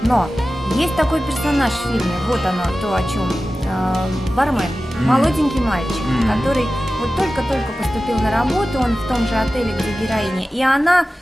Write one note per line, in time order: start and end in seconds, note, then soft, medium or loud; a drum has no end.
0.00 2.61 C4 medium
0.05 0.19 A#1 medium
0.05 1.69 A#2 medium
0.05 7.82 A#3 medium
0.05 2.63 F4 medium
0.05 2.63 A#4 medium
0.05 kick loud
0.05 ride medium
0.38 0.94 C2 medium
0.38 0.69 F3 medium
0.38 1.32 C5 medium
0.38 kick medium
0.38 ride medium
0.70 1.34 F3 medium
0.70 snare medium
0.70 ride medium
1.02 1.74 C2 medium
1.02 1.68 A#3 medium
1.02 kick medium
1.02 ride soft
1.35 2.66 F3 medium
1.35 1.97 F5 loud
1.35 ride medium
1.53 snare soft
1.67 3.64 A#3 medium
1.67 ride medium
1.84 2.13 A#1 medium
2.00 2.65 F4 medium
2.00 2.68 D#5 medium
2.00 snare medium
2.00 ride medium
2.17 2.45 C#2 medium
2.32 2.65 C4 medium
2.32 ride medium
2.64 2.79 F#1 medium
2.64 4.29 F#2 medium
2.64 5.23 C#4 medium
2.64 5.23 F#4 medium
2.64 5.23 G#4 medium
2.64 kick loud
2.64 ride medium
2.68 3.28 C#5 medium
2.97 3.55 A#1 medium
2.97 4.61 C#3 medium
2.97 kick medium
2.97 ride medium
3.30 3.95 F#3 medium
3.30 snare medium
3.30 ride medium
3.62 4.34 A#1 medium
3.62 4.27 A#3 medium
3.62 kick medium
3.62 ride medium
3.95 5.26 F#3 medium
3.95 ride medium
4.11 snare soft
4.27 5.26 A#3 medium
4.27 kick medium
4.27 ride medium
4.44 4.73 F#1 medium
4.59 5.26 F#4 medium
4.59 snare loud
4.59 ride medium
4.77 5.06 D#1 medium
4.91 5.26 C#4 medium
4.91 ride medium
5.24 5.39 D#1 medium
5.24 6.88 D#2 medium
5.24 7.84 D#4 medium
5.24 7.84 G4 medium
5.24 7.84 A#4 medium
5.24 5.58 C5 medium
5.24 kick loud
5.24 ride medium
5.57 6.14 G1 medium
5.57 7.21 A#2 medium
5.57 5.69 C5 medium
5.57 kick medium
5.57 ride medium
5.69 6.21 C#5 medium
5.90 6.55 D#3 medium
5.90 snare medium
5.90 ride medium
6.21 6.94 G1 medium
6.21 6.87 G3 medium
6.21 7.19 C5 medium
6.21 kick medium
6.21 ride medium
6.54 7.86 D#3 medium
6.54 ride medium
6.87 7.86 G3 medium
6.87 ride medium
7.04 7.33 D#1 medium
7.19 7.87 D#4 medium
7.19 7.51 A#4 medium
7.19 snare loud
7.19 ride medium
7.37 7.66 C2 medium
7.51 7.87 A#3 medium
7.51 7.60 G4 medium
7.51 ride medium
7.83 8.00 F1 medium
7.83 9.48 F2 medium
7.83 10.39 C4 medium
7.83 10.39 F4 medium
7.83 8.52 G#4 medium
7.83 10.39 G#4 medium
7.83 10.39 C5 medium
7.83 kick medium
7.83 ride medium
8.18 8.75 G#1 medium
8.18 9.81 C3 medium
8.18 kick medium
8.18 ride medium
8.48 9.15 F3 medium
8.48 8.81 F5 medium
8.48 snare loud
8.48 ride medium
8.81 9.54 G#1 medium
8.81 9.48 G#3 medium
8.81 9.13 D#5 medium
8.81 kick medium
8.81 ride medium
9.13 10.39 F3 medium
9.13 9.82 F5 medium
9.13 ride medium
9.48 10.39 G#3 medium
9.48 kick medium
9.48 ride medium
9.64 9.93 F1 medium
9.79 10.39 F4 medium
9.79 10.25 G#5 medium
9.79 snare loud
9.79 ride medium
9.97 10.25 D#1 medium
10.12 10.39 C4 medium
10.12 ride medium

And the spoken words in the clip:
Но есть такой персонаж в фильме, вот оно, то, о чем э, бармен, молоденький мальчик, который вот только-только поступил на работу, он в том же отеле, где героиня, и она,